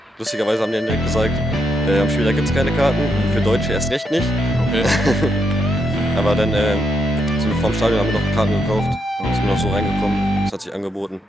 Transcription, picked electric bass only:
0.91 E1
1.38 E1
1.53 D2
2.48 E1
2.63 A1
3.10 G1
3.57 E1
4.20 B1
4.52 E1
4.68 E1
4.84 G1
5.79 E1
5.94 E1
6.41 E1
6.57 D2
7.52 E1
7.67 A1
8.16 G1
8.63 E1
9.24 B1
9.57 E1
9.72 E1
9.88 G1

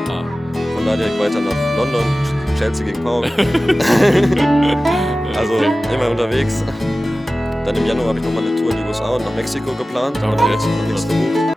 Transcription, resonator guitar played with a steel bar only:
Already playing: G#3
0.33 F#3
4.40 D4
4.85 F#4
5.33 F#4
5.58 E4
10.38 C5
11.35 A4
11.48 E4

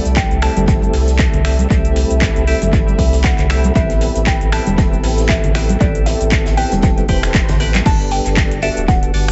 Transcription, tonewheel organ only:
Already playing: A3 C4 E4 G4 A4
0.42 A3 C4 E4 G4 A4
1.45 A3 C4 E4 G4 A4
1.70 A3 C4 E4 G4 A4
2.47 A3 C4 E4 G4 A4
3.50 A3 C4 E4 G4 A4
3.75 B3 C4 E4 G4 A4
4.52 B3 C4 E4 G4 A4
5.55 B3 C4 E4 G4 A4
5.80 B3 C4 E4 G4 A4
6.57 B3 C4 E4 G4 A4
7.09 C4 E4 G4 B4 C5
7.60 B3 C4 E4 G4 B4
7.86 B3 D4 G4 A4
8.62 B3 D4 F#4 G4 A4
9.14 B3 D4 F#4 G4 D5

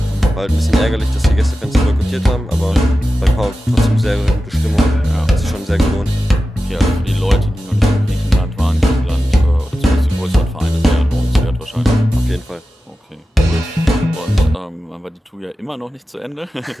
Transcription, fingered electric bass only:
Already playing: G#1
0.48 D#2
0.74 C2
1.00 C2
1.24 C#2
1.64 C#3
1.75 C#2
2.01 F#2
2.52 E2
2.76 C#2
3.01 B1
3.67 B2
3.78 A2
4.03 B1
4.53 D#2
4.79 C#2
5.04 D#2
5.29 E1
5.69 E2
5.80 E1
6.05 G#1
6.56 F#1
6.81 E1
7.07 G#1
7.71 G#2
7.82 G#2
8.08 G#1
8.59 D#2
8.83 C2
9.09 C2
9.34 C#2
9.73 C#3
9.84 C#2
10.11 F#2
10.61 E2
10.85 C#2
11.11 B1
11.76 B2
11.86 A2
12.12 B1
13.38 E2
13.77 E3
14.03 E3
14.28 G#2
14.38 D#2

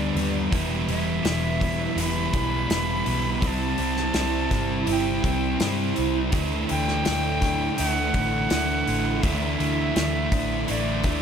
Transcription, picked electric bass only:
Already playing: D2
0.15 D#2
0.53 E1
0.88 E1
1.25 E1
1.97 E1
2.34 B1
2.70 E1
3.07 B1
3.42 C2
3.79 C2
4.15 C2
4.51 G1
4.88 G1
5.24 C2
5.61 G2
5.98 C2
6.33 D2
6.71 D2
7.07 D2
7.80 D2
8.14 A1
8.51 D2
8.88 A1
9.24 D2
9.60 D2
9.96 D2
10.32 A1
10.70 A1
11.04 D2

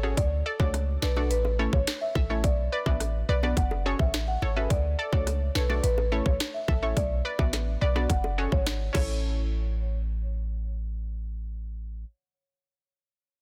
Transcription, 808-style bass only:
Already playing: G#1
0.17 D2
0.60 C#2
1.02 B1
1.31 A1
1.73 A1
2.15 A1
2.44 B1
2.86 A1
3.29 B1
3.57 F#1
3.99 A1
4.42 G#1
4.70 D2
5.13 C#2
5.55 B1
5.84 A1
6.26 A1
6.68 A1
6.97 B1
7.39 A1
7.82 B1
8.10 F#1
8.52 G#1
8.95 A1

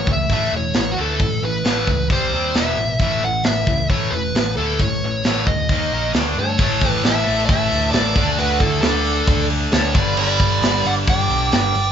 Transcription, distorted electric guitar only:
0.08 A2 E3
0.31 A2 E3 A3
0.53 A2 E3
0.75 A2 E3
0.97 A2 E3 A3
1.20 A2 E3
1.43 A2 E3
1.65 A2 E3 A3
1.89 A2 E3
2.11 C3 G3 C4
2.33 C3 G3 C4
2.56 E2 B2 E3
2.79 E2 B2
3.01 A2 E3 A3
3.23 A2 E3
3.45 A2 E3
3.68 A2 E3
3.90 A2 E3 A3
4.12 A2 E3
4.35 A2 E3
4.57 A2 E3 A3
4.80 A2 E3
5.04 A2 E3
5.25 A2 E3 A3
5.48 A2 E3
5.71 D#3 A#3 D#4
5.93 D#3 A#3 D#4
6.15 D3 A3 D4
6.38 D3 A3
6.59 A2 E3 A3
8.16 D3 A3 D4
9.94 G2 D3 G3

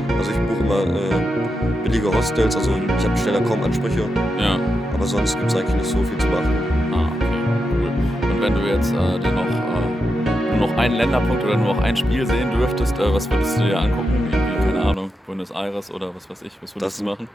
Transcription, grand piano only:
0.09 C#4 F4 A#4
1.11 D#4 F#4 A#4
2.12 D#4 F#4 A#4
2.89 C#4 F#4 A#4
4.16 C#4 F#4 A#4
5.18 D#4 F#4 A#4
6.19 D#4 F#4 A#4
7.21 C#4 F4 A#4
8.22 C#4 F4 A#4
9.24 D#4 F#4 A#4
10.26 D#4 F#4 C#5
11.02 C#4 F#4 A#4
12.29 C#4 F#4 A#4
13.31 D#4 F#4 A#4
14.33 D#4 F#4 A#4

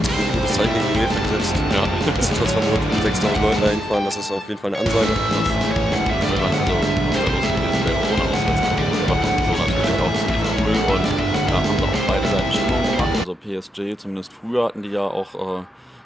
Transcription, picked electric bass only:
0.03 C2
0.21 C2
0.35 C2
0.51 G2
0.65 A2
0.81 C3
0.95 C2
1.10 E1
1.25 F1
1.41 F1
1.55 D2
1.72 F1
1.85 F1
2.02 F1
2.16 E1
2.31 D1
2.46 D1
2.62 D1
2.76 D1
2.90 A1
3.06 B1
3.20 D2
3.36 D1
3.49 A1
4.86 A1
5.02 A1
5.16 A1
5.31 A1
5.46 A1
5.76 A1
5.91 F#1
6.06 G1
6.22 G1
6.37 G1
6.51 G1
6.67 G1
6.97 B1
7.13 C2
7.27 C2
7.43 C2
7.57 C2
7.73 C2
7.87 C2
8.18 C#2
8.32 D1
8.48 D1
8.63 D1
8.78 D1
8.94 D1
9.08 D1
9.38 D1
9.54 D1
9.68 A1
9.85 A1
9.98 A1
10.14 A1
10.29 A1
10.59 A1
10.75 A1
10.89 G1
11.04 G1
11.18 G1
11.34 G1
11.48 G1
11.79 G1
11.94 C2
12.08 C2
12.25 C2
12.39 C2
12.54 C2
12.69 C2
12.99 E2
13.16 D1

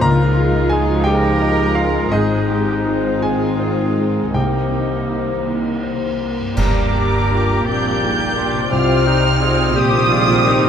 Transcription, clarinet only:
0.03 A#4
0.73 G#4
1.06 G4
1.76 F4
2.13 D#4
3.24 G#4
4.35 G4
6.58 G4
7.67 D4
8.02 D#4
8.37 F4
8.71 G4
9.06 D#4
9.41 G#4
9.76 G4

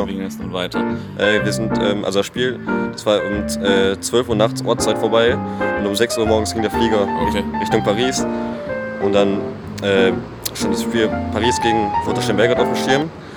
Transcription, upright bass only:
Already playing: D2
0.41 A#1
0.89 G1
1.22 muted upright bass stroke
1.38 C2
1.86 A#1
2.20 muted upright bass stroke
2.36 A1
2.84 A#1
3.33 D2
3.81 F2
4.30 C3
4.78 A#2
5.27 G2
5.76 G#2
6.09 muted upright bass stroke
6.24 F2
6.72 D#2
7.20 D2
7.69 C2
8.18 A#1
8.51 muted upright bass stroke
8.66 A1
9.15 G1
9.64 G#1
10.12 A#1
10.61 D2
11.09 F2
11.58 E2
12.07 B2
12.55 A2

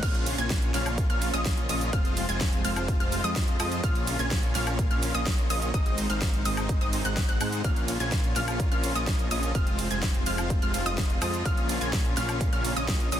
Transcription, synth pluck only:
0.03 F6
0.38 G#6
0.74 F6
1.10 F6
1.34 D#6
1.69 D#6
1.93 F6
2.29 G#6
2.64 F6
3.00 F6
3.24 D#6
3.60 D#6
3.84 F6
4.19 G#6
4.55 F6
4.91 F6
5.15 D#6
5.50 D#6
5.74 D#6
6.10 F6
6.45 D#6
6.81 D#6
7.05 F#6
7.29 F#6
7.41 F#6
7.65 F6
8.00 G#6
8.36 F6
8.72 F6
8.95 D#6
9.31 D#6
9.55 F6
9.91 G#6
10.26 F6
10.62 F6
10.86 D#6
11.22 D#6
11.46 F6
11.81 G#6
12.17 F6
12.53 F6
12.77 D#6
13.12 D#6

